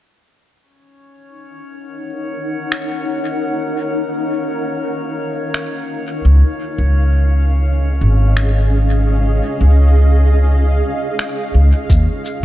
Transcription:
0.60 C#4 D#4 C#5
0.78 F5
0.96 A#4
1.11 F#5
2.72 finger snap
5.54 finger snap
6.25 C#2 C#4
6.44 D#5
6.54 G#4
6.78 C#2
8.01 G#1
8.37 finger snap
9.61 C#2
11.19 finger snap
11.54 C#2
11.90 D#2 D#4, kick, shaker
11.99 A#4
12.25 shaker

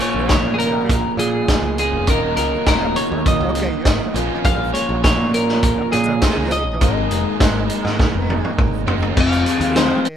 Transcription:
Already playing: A#2 F3 A#3 C#4 F4
0.00 C#5, closed hi-hat
0.14 A#1
0.29 C#5, kick, snare, closed hi-hat
0.45 A#2
0.54 G#4
0.59 A#4, closed hi-hat
0.89 A#1, kick, closed hi-hat
1.17 A#2 G#4, closed hi-hat
1.48 kick, snare, closed hi-hat
1.62 C#2
1.78 A#2 F3 A#3 C#4 F4 G#4, closed hi-hat
1.92 F1
2.07 D#1 D#2 A#2 D#3 F#3 A#3 D#4 A#4, kick, closed hi-hat
2.37 C#2 A#4, closed hi-hat
2.66 D#1 A#4, kick, snare, closed hi-hat
2.96 C#5, closed hi-hat
3.12 D#2
3.26 D#5, kick, closed hi-hat
3.40 C#2
3.55 closed hi-hat
3.85 G#1, kick, snare, closed hi-hat
4.14 A#1 A#2 F3 A#3 C#4 F4, closed hi-hat
4.43 A#1 F4 C#5 F5 G#5 A#5, kick, closed hi-hat
4.74 C#5, closed hi-hat
4.89 A#1
5.04 C#5, kick, snare, closed hi-hat
5.18 A#2
5.34 A#4, closed hi-hat
5.48 snare
5.63 A#1, kick, closed hi-hat
5.92 A#2 G#4, closed hi-hat
6.22 A#2 F3 A#3 C#4, kick, snare, closed hi-hat
6.26 F4
6.38 C#2
6.51 D#5, closed hi-hat
6.66 A#1
6.80 G#1 G#2 D#3 G#3 A#3 D#4 A#4 G#5 A#5, kick, closed hi-hat
7.11 F1, closed hi-hat
7.40 G#1, kick, snare, closed hi-hat
7.69 closed hi-hat
7.85 G#2, snare
8.00 kick, snare
8.13 F1
8.30 high tom
8.45 high tom
8.58 G#1, kick, mid tom
8.87 F#1 G#2 D#3 G#3 A#3 D#4, floor tom
9.02 floor tom
9.15 F1 F2 C3 F3 G#3 C4 F4 C5 G#5 C6, kick, crash
9.21 F5
9.32 closed hi-hat
9.46 F3 G#3 C4 F4, closed hi-hat
9.60 D#2 F3 G#3 C4 F4, closed hi-hat
9.75 F2 C3 F3 G#3 C4 F4 C5, snare, closed hi-hat
10.04 F3 G#3 C4, closed hi-hat

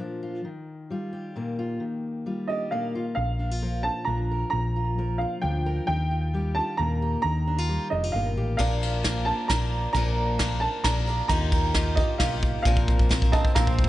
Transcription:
Already playing: A#2 F4 A#4
0.00 F3 D4
0.23 F4
0.44 D#3
0.90 G3 F4
1.13 G4
1.36 A#2 A#3
1.59 F4
1.80 D#3
2.26 G3 F4
2.48 G4 D#5
2.71 A#2 A#3 F5
2.95 F4
3.15 A#1 A#2 F5
3.39 D4
3.51 F4
3.62 F3 A#4
3.83 F4 A5
4.05 A#1 F3 D4 A#5
4.31 A#4
4.50 A#1 A#2 A#5
4.76 F4
4.98 F3 A#4
5.18 F4 F5
5.41 D2 F3 D4 G5
5.66 A#4
5.87 D#2 D#3 G5
6.11 F4
6.33 G3 G4
6.55 F4 A5
6.77 D#2 A#2 A#3 A#5
7.02 G4
7.22 D#2 D#3 A#5
7.47 D4
7.58 F4
7.69 G3 G4
7.90 F1 D4 D#5
8.04 F4
8.12 G1 A#2 A#3 F5
8.37 A1 G4
8.57 A#1 A#2 F3 A#3 D4 F4 A#4 D5 F5, kick, ride
8.82 ride
9.04 F3 A#3 D4 A#4, kick, snare, ride
9.25 A5
9.48 A#1 F3 A#3 D4 A#4 A#5, kick, snare, ride
9.93 A#1 A#2 F3 A#3 D4 A#4 A#5, kick, ride
10.39 F3 A#3 D4 A#4, kick, snare, ride
10.60 A5
10.84 A#1 F3 A#3 D4 A#4 A#5, kick, snare, ride
11.07 A#3 D4 A#4
11.28 D#2 D#3 A#3 D#4 F4 G4 A#5, kick, ride
11.52 kick, ride
11.74 D#3 A#3 F4 G4, kick, snare, ride
11.95 F4 G4 D#5, kick
12.00 A#3
12.18 B1 D#3 A#3 F4 F5, kick, snare, ride
12.23 G4
12.43 kick
12.62 A#1 A#2 F3 A#3 C5 F5, kick
12.67 A#3 C4 A#4
12.77 kick
12.88 kick
12.99 kick
13.09 F3 A#3 C4 A#4, kick, snare
13.22 kick
13.32 A#3 C4 A#4 D#5 A5, kick
13.45 kick
13.55 A#1 F3 A#3 C4 A#4 F5 A#5, kick, snare
13.67 kick
13.79 kick
13.84 kick

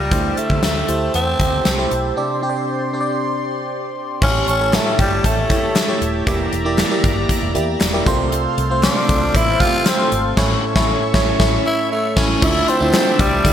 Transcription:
Already playing: G3 A#3 F4 G4 D5 E5
0.11 D2 D3 A3 E4 G4 C5 E5 A5, kick, closed hi-hat
0.37 A3, closed hi-hat
0.50 D3, kick
0.63 D2 A3, snare, closed hi-hat
0.88 D2 A3 E4 G4 C5, closed hi-hat
1.14 E2 C4, closed hi-hat
1.40 D2, kick, closed hi-hat
1.65 C2, snare, closed hi-hat
1.78 A3 E4 G4 C5
1.91 B1, closed hi-hat
2.16 C3 C4 D4 G4 D5 C6
2.42 C4 D4 G4 C5
2.50 D5
2.93 C4 D4 G4 C5
3.01 D5
4.21 A1 A2 A3 C#4 E4 G4 C#5 E5 A5 C#6, kick, crash
4.48 A1 C#4 C#6, closed hi-hat
4.60 A3 E4 G4 C#5
4.73 A3 A5, snare, clap, closed hi-hat
4.85 A3 E4 G4 C#5
4.99 G1 G3 G5, kick, closed hi-hat
5.24 A1 A3 A5, kick, closed hi-hat
5.50 A3 E4 G4 C#5, kick, closed hi-hat
5.76 snare, clap, closed hi-hat
5.88 A3 E4 G4 C#5
6.01 D#1, closed hi-hat
6.26 E1 E3 A#3 E4 G4 D5 A#5, kick, closed hi-hat
6.53 E1, closed hi-hat
6.65 A#3 E4 G4 D5
6.78 snare, clap, closed hi-hat
6.90 A#3 E4 G4 D5
7.04 G1, kick, closed hi-hat
7.29 kick, closed hi-hat
7.42 E1
7.55 E2 A#3 E4 G4 D5, closed hi-hat
7.81 E1, snare, clap, closed hi-hat
7.93 A#3 E4 G4 D5
8.06 C2 C3 A3 C4 F4 A4 C5 F5 C6, kick, closed hi-hat
8.32 closed hi-hat
8.58 C2, closed hi-hat
8.70 A3 C4 F4 C5
8.83 D4 D6, snare, clap, closed hi-hat
8.96 A3 C4 F4 C5
9.09 C2, kick, closed hi-hat
9.35 A1 E4 E6, kick, closed hi-hat
9.60 A3 C4 F4 G4 F6, kick, closed hi-hat
9.86 C4 C6, snare, clap, closed hi-hat
9.98 A3 C4 F4 C5
10.12 G#1, closed hi-hat
10.37 A1 A2 A3 C#4 E4 C#5 E5 C#6, kick, snare, crash
10.75 A1 A3 C#4 E4 C#5, kick, snare
11.13 A1 A3 C#4 E4 C#5, kick, snare
11.39 A1 A3 C#4 E4 C#5, kick, snare
11.66 E4
11.92 A3
12.16 A1 A3 C#4 E4 C#5, kick, snare, crash
12.42 D2 D3 F3 A3 D4 E4 F4 D5 E5 A5 E6, kick, crash
12.68 C4 C6, closed hi-hat
12.80 D2 A3 D4 E4 F4 E5
12.94 snare, clap, closed hi-hat, tambourine
13.19 C2 G3 G5, kick, closed hi-hat
13.44 D2 A3 D4 E4 F4 D5, kick, closed hi-hat

